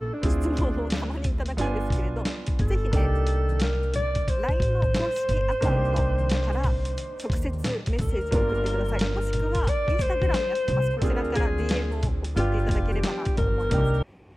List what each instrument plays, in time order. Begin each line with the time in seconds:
Already playing: grand piano A#3 C#4 E4 G4, alto saxophone A4
0.13 alto saxophone D4
0.22 upright bass D2, grand piano C4 E4 F4, kick, closed hi-hat
0.26 grand piano G#4
0.57 kick, closed hi-hat
0.90 snare, closed hi-hat
1.24 kick, closed hi-hat
1.46 closed hi-hat
1.57 upright bass G1, grand piano B3 D4 F4, closed hi-hat
1.61 grand piano G#5
1.90 upright bass B1, kick, closed hi-hat
2.25 snare, closed hi-hat
2.47 kick, closed hi-hat
2.59 upright bass G1, alto saxophone A4, kick, closed hi-hat
2.92 upright bass C2, grand piano A#3 D4 D#4, kick, closed hi-hat, maracas
2.96 grand piano G4
3.15 maracas
3.27 closed hi-hat, maracas
3.49 high conga, maracas
3.60 alto saxophone A#4, snare, closed hi-hat, maracas
3.83 maracas
3.94 alto saxophone D5, closed hi-hat, low conga, maracas
4.15 kick, closed hi-hat, maracas
4.28 alto saxophone C5, kick, closed hi-hat, high conga, maracas
4.49 kick, maracas
4.60 upright bass A1, kick, closed hi-hat, maracas
4.82 kick, high conga, maracas
4.94 snare, closed hi-hat, low conga, maracas
5.16 closed hi-hat, maracas
5.29 upright bass G1, closed hi-hat, low conga, maracas
5.51 maracas
5.61 upright bass C2, grand piano A#3 D4 D#4, kick, closed hi-hat, maracas
5.65 grand piano G4
5.85 maracas
5.96 kick, closed hi-hat, maracas
6.18 high conga, maracas
6.29 snare, closed hi-hat, maracas
6.52 maracas
6.63 kick, open hi-hat, low conga, maracas
6.85 closed hi-hat, maracas
6.97 closed hi-hat, high conga, maracas
7.20 closed hi-hat, maracas
7.30 upright bass D#2, kick, closed hi-hat, maracas
7.53 high conga, maracas
7.64 snare, closed hi-hat, low conga, maracas
7.86 kick, closed hi-hat, maracas
7.99 upright bass D2, alto saxophone A#4, kick, closed hi-hat, low conga, maracas
8.21 maracas
8.31 upright bass G1, grand piano A#3 D4 F4 A#4, kick, closed hi-hat, maracas
8.55 maracas
8.66 closed hi-hat, maracas
8.89 high conga, maracas
8.99 alto saxophone A#4, snare, closed hi-hat, maracas
9.22 maracas
9.33 closed hi-hat, low conga, maracas
9.55 kick, closed hi-hat, maracas
9.67 alto saxophone D5, kick, closed hi-hat, high conga, maracas
9.88 kick, maracas
9.99 upright bass D2, alto saxophone C5, kick, closed hi-hat, maracas
10.22 kick, high conga, maracas
10.34 snare, closed hi-hat, maracas
10.55 closed hi-hat, maracas
10.68 upright bass C2, closed hi-hat, low conga, maracas
10.90 maracas
10.98 upright bass D2, grand piano C4 D4, alto saxophone A4, closed hi-hat
11.02 grand piano F4 G#4, alto saxophone A#4, kick, maracas
11.24 maracas
11.35 alto saxophone G#4, kick, closed hi-hat, maracas
11.58 high conga, maracas
11.69 snare, closed hi-hat, maracas
11.92 maracas
12.03 kick, closed hi-hat, low conga, maracas
12.24 closed hi-hat, maracas
12.36 upright bass G1, grand piano B3 D4 F4 G4, alto saxophone F4, closed hi-hat, high conga, maracas
12.59 maracas
12.69 upright bass F1, kick, closed hi-hat, maracas
12.92 alto saxophone G4, high conga, maracas
13.03 snare, closed hi-hat, maracas
13.25 kick, closed hi-hat, maracas
13.37 upright bass G1, alto saxophone A#4, kick, closed hi-hat, low conga, maracas
13.60 maracas
13.70 upright bass C2, grand piano A#3 D4 D#4, kick, closed hi-hat, maracas
13.74 grand piano G4
13.94 maracas